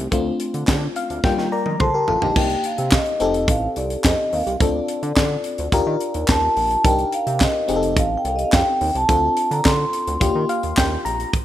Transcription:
0.11 analog synth bass D2, fm electric piano A3 C4 D4 F4, kick, closed hi-hat
0.40 closed hi-hat
0.54 analog synth bass D3, closed hi-hat
0.67 analog synth bass D3, kick, snare, clap, closed hi-hat
0.96 fm electric piano F5, closed hi-hat
1.10 analog synth bass D2, closed hi-hat
1.24 analog synth bass D#2, fm electric piano G3 A#3 D4 F4 G5, kick, snare
1.38 analog synth bass D#3, snare
1.52 fm electric piano A#4 D5 A#5
1.66 analog synth bass D#3, high tom
1.80 analog synth bass A#1, fm electric piano A4 C5 C6, vibraphone A5, kick, mid tom
1.94 fm electric piano G4 A#4
2.08 analog synth bass A1, fm electric piano F4 A4, floor tom
2.22 analog synth bass A#1, fm electric piano D#4 G4, floor tom
2.36 analog synth bass C2, fm electric piano A#3 D4 D#4 G4, vibraphone G5, kick, crash
2.50 closed hi-hat
2.64 vibraphone F5, closed hi-hat
2.78 analog synth bass C3, closed hi-hat
2.91 vibraphone D#5, kick, snare, clap, closed hi-hat
3.06 closed hi-hat
3.20 analog synth bass F1, fm electric piano C4 D#4 G4 A4, closed hi-hat
3.34 closed hi-hat
3.48 analog synth bass A1, vibraphone F5, kick, closed hi-hat
3.76 analog synth bass C2, vibraphone D5, closed hi-hat
3.90 closed hi-hat
4.04 analog synth bass F2, vibraphone D#5, kick, snare, clap, closed hi-hat
4.33 analog synth bass D#2, vibraphone F5, open hi-hat
4.47 analog synth bass C2, closed hi-hat
4.60 analog synth bass D2, fm electric piano C4 D4 F4 A4, vibraphone D5, kick, closed hi-hat
4.88 closed hi-hat
5.03 analog synth bass D3, closed hi-hat
5.16 analog synth bass D3, kick, snare, clap, closed hi-hat
5.44 closed hi-hat
5.58 analog synth bass D2, closed hi-hat
5.72 analog synth bass D#2, fm electric piano D4 F4 G4 A#4, kick, closed hi-hat
5.87 analog synth bass D#3
6.00 closed hi-hat
6.14 analog synth bass D#2, closed hi-hat
6.28 analog synth bass D#2, vibraphone A5, kick, snare, clap, closed hi-hat
6.57 analog synth bass A#1, open hi-hat
6.71 closed hi-hat
6.84 analog synth bass C2, fm electric piano D4 D#4 G4 A#4, vibraphone G5, kick, closed hi-hat
6.99 closed hi-hat
7.12 vibraphone F5, closed hi-hat
7.27 analog synth bass C3, closed hi-hat
7.40 vibraphone D#5, kick, snare, clap, closed hi-hat
7.68 analog synth bass F1, fm electric piano C4 D#4 G4 G#4, closed hi-hat
7.76 fm electric piano A4
7.83 closed hi-hat
7.97 analog synth bass A1, vibraphone F5, kick, closed hi-hat
8.18 vibraphone G5
8.25 analog synth bass C2, vibraphone F5, closed hi-hat
8.36 vibraphone D#5, closed hi-hat
8.44 vibraphone F5
8.52 analog synth bass F2, vibraphone G5, kick, snare, clap, closed hi-hat
8.81 analog synth bass D#2, open hi-hat
8.95 analog synth bass C2, vibraphone A5, closed hi-hat
9.08 analog synth bass D2, fm electric piano C4 D4 F4 A4, kick, closed hi-hat
9.37 closed hi-hat
9.51 analog synth bass D3, vibraphone A#5, closed hi-hat
9.65 analog synth bass D3, vibraphone C6, kick, snare, clap, closed hi-hat
9.93 closed hi-hat
10.07 analog synth bass D2, closed hi-hat
10.20 analog synth bass D#2, fm electric piano A#3 D4 F4 G4, kick, closed hi-hat
10.35 analog synth bass D#3
10.49 fm electric piano F5, closed hi-hat
10.63 analog synth bass D#2, closed hi-hat
10.77 analog synth bass D#2, fm electric piano G5, kick, snare, clap, closed hi-hat
11.05 analog synth bass A#1, fm electric piano A#5, closed hi-hat
11.20 closed hi-hat
11.33 kick, closed hi-hat

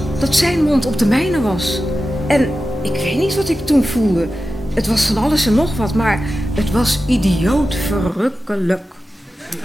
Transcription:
Already playing: synth drone G1 D2, singing bowl G3, ambient pad D4 F#4 G4 C5
3.15 synth drone G1 D2, ambient pad D4
3.97 ambient pad C5
4.09 ambient pad F#4
5.96 ambient pad G4

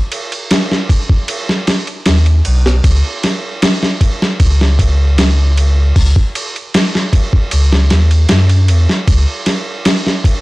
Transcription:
0.12 ride
0.32 ride
0.51 snare, ride
0.72 snare
0.89 kick, ride
1.10 kick
1.28 ride
1.49 snare
1.67 snare, ride
1.87 ride
2.06 sub bass D#2, snare, ride
2.26 ride
2.45 sub bass B1, ride
2.66 snare
2.84 sub bass C#2, kick, ride
3.23 snare, ride
3.62 snare, ride
3.83 snare
4.01 kick, ride
4.22 snare
4.40 sub bass C#2, kick, ride
4.61 snare
4.79 kick, ride
5.18 snare, ride
5.57 ride
5.96 sub bass C#2, kick, open hi-hat
6.16 kick
6.35 ride
6.56 ride
6.74 snare, ride
6.95 snare
7.13 kick, ride
7.33 kick
7.51 sub bass C#2, ride
7.72 snare
7.90 sub bass D#2, snare, ride
8.11 ride
8.29 sub bass F#2, snare, ride
8.49 ride
8.68 sub bass E2, ride
8.89 snare
9.07 sub bass C#2, kick, ride
9.46 snare, ride
9.85 snare, ride
10.07 snare
10.24 kick, ride

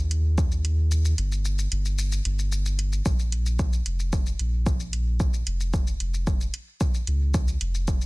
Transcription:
Already playing: sub bass D#2
0.11 closed hi-hat
0.38 kick, shaker
0.52 shaker
0.65 closed hi-hat
0.91 shaker
1.05 shaker
1.18 sub bass G1, closed hi-hat
1.32 shaker
1.45 shaker
1.59 shaker
1.72 sub bass G1, closed hi-hat
1.85 shaker
1.98 shaker
2.12 shaker
2.25 sub bass G1, closed hi-hat
2.39 shaker
2.52 shaker
2.66 shaker
2.79 closed hi-hat
2.92 shaker
3.06 sub bass A#1, kick, shaker
3.19 shaker
3.32 closed hi-hat
3.46 shaker
3.59 kick, shaker
3.73 shaker
3.86 sub bass F1, closed hi-hat
3.99 shaker
4.13 kick, shaker
4.26 shaker
4.39 sub bass A#1, closed hi-hat
4.66 kick, shaker
4.80 shaker
4.93 closed hi-hat
5.20 kick, shaker
5.34 shaker
5.47 sub bass F1, closed hi-hat
5.60 shaker
5.73 kick, shaker
5.87 shaker
6.00 sub bass F1, closed hi-hat
6.14 shaker
6.27 kick, shaker
6.41 shaker
6.54 closed hi-hat
6.81 kick, shaker
6.94 shaker
7.07 sub bass C#2, closed hi-hat
7.34 kick, shaker
7.48 shaker
7.61 sub bass F1, closed hi-hat
7.75 shaker
7.88 kick, shaker
8.01 shaker

